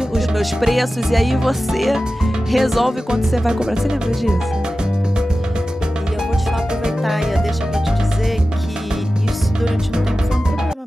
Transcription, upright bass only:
0, 0, Header, 1, 2, 480
1, 0, Start_track
1, 0, Tempo, 515464
1, 1575, Time_signature, 4, 2, 24, 8
1, 9992, End_track
2, 0, Start_track
2, 0, Title_t, "Upright bass"
2, 0, Program_c, 0, 32
2, 2, Note_on_c, 0, 39, 90
2, 109, Note_off_c, 0, 39, 0
2, 139, Note_on_c, 0, 39, 86
2, 545, Note_off_c, 0, 39, 0
2, 618, Note_on_c, 0, 48, 103
2, 922, Note_off_c, 0, 48, 0
2, 966, Note_on_c, 0, 39, 99
2, 1100, Note_on_c, 0, 48, 93
2, 1114, Note_off_c, 0, 39, 0
2, 1404, Note_off_c, 0, 48, 0
2, 1446, Note_on_c, 0, 36, 81
2, 1551, Note_off_c, 0, 36, 0
2, 1575, Note_on_c, 0, 38, 90
2, 1924, Note_off_c, 0, 38, 0
2, 1924, Note_on_c, 0, 33, 89
2, 2031, Note_off_c, 0, 33, 0
2, 2059, Note_on_c, 0, 33, 83
2, 2466, Note_off_c, 0, 33, 0
2, 2539, Note_on_c, 0, 50, 108
2, 2844, Note_off_c, 0, 50, 0
2, 2886, Note_on_c, 0, 33, 96
2, 3019, Note_on_c, 0, 50, 95
2, 3033, Note_off_c, 0, 33, 0
2, 3324, Note_off_c, 0, 50, 0
2, 3368, Note_on_c, 0, 38, 81
2, 3473, Note_off_c, 0, 38, 0
2, 3501, Note_on_c, 0, 31, 89
2, 3847, Note_off_c, 0, 31, 0
2, 3847, Note_on_c, 0, 38, 83
2, 3953, Note_off_c, 0, 38, 0
2, 3980, Note_on_c, 0, 38, 91
2, 4387, Note_off_c, 0, 38, 0
2, 4458, Note_on_c, 0, 43, 103
2, 4763, Note_off_c, 0, 43, 0
2, 4805, Note_on_c, 0, 38, 91
2, 4931, Note_off_c, 0, 38, 0
2, 4938, Note_on_c, 0, 43, 78
2, 5154, Note_off_c, 0, 43, 0
2, 5174, Note_on_c, 0, 41, 87
2, 5391, Note_off_c, 0, 41, 0
2, 5414, Note_on_c, 0, 39, 83
2, 5762, Note_off_c, 0, 39, 0
2, 5762, Note_on_c, 0, 34, 82
2, 5870, Note_off_c, 0, 34, 0
2, 5896, Note_on_c, 0, 34, 87
2, 6304, Note_off_c, 0, 34, 0
2, 6370, Note_on_c, 0, 51, 105
2, 6678, Note_off_c, 0, 51, 0
2, 6722, Note_on_c, 0, 34, 98
2, 6855, Note_on_c, 0, 51, 87
2, 6869, Note_off_c, 0, 34, 0
2, 7161, Note_off_c, 0, 51, 0
2, 7199, Note_on_c, 0, 39, 90
2, 7308, Note_off_c, 0, 39, 0
2, 7332, Note_on_c, 0, 32, 96
2, 7676, Note_on_c, 0, 39, 94
2, 7689, Note_off_c, 0, 32, 0
2, 7786, Note_off_c, 0, 39, 0
2, 7811, Note_on_c, 0, 39, 89
2, 8220, Note_off_c, 0, 39, 0
2, 8291, Note_on_c, 0, 44, 108
2, 8597, Note_off_c, 0, 44, 0
2, 8642, Note_on_c, 0, 39, 92
2, 8773, Note_on_c, 0, 44, 100
2, 8787, Note_off_c, 0, 39, 0
2, 9078, Note_off_c, 0, 44, 0
2, 9113, Note_on_c, 0, 30, 93
2, 9223, Note_off_c, 0, 30, 0
2, 9248, Note_on_c, 0, 31, 88
2, 9602, Note_on_c, 0, 38, 93
2, 9616, Note_off_c, 0, 31, 0
2, 9707, Note_off_c, 0, 38, 0
2, 9735, Note_on_c, 0, 38, 84
2, 9992, Note_off_c, 0, 38, 0
2, 9992, End_track
0, 0, End_of_file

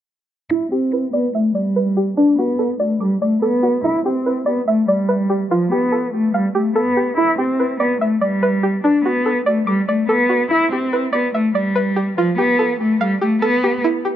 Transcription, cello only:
0, 0, Header, 1, 2, 480
1, 0, Start_track
1, 0, Key_signature, 1, "minor"
1, 0, Tempo, 416667
1, 586, Time_signature, 4, 2, 24, 8
1, 16310, End_track
2, 0, Start_track
2, 0, Title_t, "Cello"
2, 0, Program_c, 0, 42
2, 584, Note_on_c, 0, 64, 96
2, 797, Note_off_c, 0, 64, 0
2, 827, Note_on_c, 0, 60, 74
2, 1278, Note_off_c, 0, 60, 0
2, 1307, Note_on_c, 0, 59, 77
2, 1519, Note_off_c, 0, 59, 0
2, 1551, Note_on_c, 0, 57, 75
2, 1762, Note_off_c, 0, 57, 0
2, 1784, Note_on_c, 0, 55, 77
2, 2462, Note_off_c, 0, 55, 0
2, 2502, Note_on_c, 0, 62, 83
2, 2717, Note_off_c, 0, 62, 0
2, 2745, Note_on_c, 0, 59, 74
2, 3197, Note_off_c, 0, 59, 0
2, 3229, Note_on_c, 0, 57, 75
2, 3440, Note_off_c, 0, 57, 0
2, 3466, Note_on_c, 0, 55, 86
2, 3679, Note_off_c, 0, 55, 0
2, 3706, Note_on_c, 0, 57, 71
2, 3919, Note_off_c, 0, 57, 0
2, 3943, Note_on_c, 0, 59, 90
2, 4396, Note_off_c, 0, 59, 0
2, 4430, Note_on_c, 0, 64, 96
2, 4641, Note_off_c, 0, 64, 0
2, 4668, Note_on_c, 0, 60, 75
2, 5118, Note_off_c, 0, 60, 0
2, 5149, Note_on_c, 0, 59, 78
2, 5360, Note_off_c, 0, 59, 0
2, 5391, Note_on_c, 0, 57, 85
2, 5601, Note_off_c, 0, 57, 0
2, 5625, Note_on_c, 0, 55, 82
2, 6302, Note_off_c, 0, 55, 0
2, 6347, Note_on_c, 0, 53, 81
2, 6559, Note_off_c, 0, 53, 0
2, 6587, Note_on_c, 0, 59, 81
2, 7038, Note_off_c, 0, 59, 0
2, 7070, Note_on_c, 0, 57, 84
2, 7281, Note_off_c, 0, 57, 0
2, 7308, Note_on_c, 0, 55, 89
2, 7520, Note_off_c, 0, 55, 0
2, 7545, Note_on_c, 0, 57, 71
2, 7758, Note_off_c, 0, 57, 0
2, 7783, Note_on_c, 0, 59, 90
2, 8236, Note_off_c, 0, 59, 0
2, 8264, Note_on_c, 0, 64, 96
2, 8477, Note_off_c, 0, 64, 0
2, 8506, Note_on_c, 0, 60, 77
2, 8957, Note_off_c, 0, 60, 0
2, 8988, Note_on_c, 0, 59, 78
2, 9200, Note_off_c, 0, 59, 0
2, 9230, Note_on_c, 0, 57, 76
2, 9441, Note_off_c, 0, 57, 0
2, 9464, Note_on_c, 0, 55, 80
2, 10142, Note_off_c, 0, 55, 0
2, 10182, Note_on_c, 0, 62, 82
2, 10396, Note_off_c, 0, 62, 0
2, 10425, Note_on_c, 0, 59, 80
2, 10877, Note_off_c, 0, 59, 0
2, 10908, Note_on_c, 0, 57, 74
2, 11120, Note_off_c, 0, 57, 0
2, 11145, Note_on_c, 0, 55, 88
2, 11358, Note_off_c, 0, 55, 0
2, 11385, Note_on_c, 0, 57, 71
2, 11598, Note_off_c, 0, 57, 0
2, 11622, Note_on_c, 0, 59, 85
2, 12075, Note_off_c, 0, 59, 0
2, 12109, Note_on_c, 0, 64, 102
2, 12321, Note_off_c, 0, 64, 0
2, 12347, Note_on_c, 0, 60, 77
2, 12798, Note_off_c, 0, 60, 0
2, 12828, Note_on_c, 0, 59, 76
2, 13040, Note_off_c, 0, 59, 0
2, 13071, Note_on_c, 0, 57, 82
2, 13281, Note_off_c, 0, 57, 0
2, 13304, Note_on_c, 0, 55, 80
2, 13982, Note_off_c, 0, 55, 0
2, 14027, Note_on_c, 0, 53, 83
2, 14239, Note_off_c, 0, 53, 0
2, 14266, Note_on_c, 0, 59, 82
2, 14717, Note_off_c, 0, 59, 0
2, 14749, Note_on_c, 0, 57, 82
2, 14960, Note_off_c, 0, 57, 0
2, 14987, Note_on_c, 0, 55, 88
2, 15199, Note_off_c, 0, 55, 0
2, 15225, Note_on_c, 0, 57, 71
2, 15438, Note_off_c, 0, 57, 0
2, 15463, Note_on_c, 0, 59, 92
2, 15916, Note_off_c, 0, 59, 0
2, 16310, End_track
0, 0, End_of_file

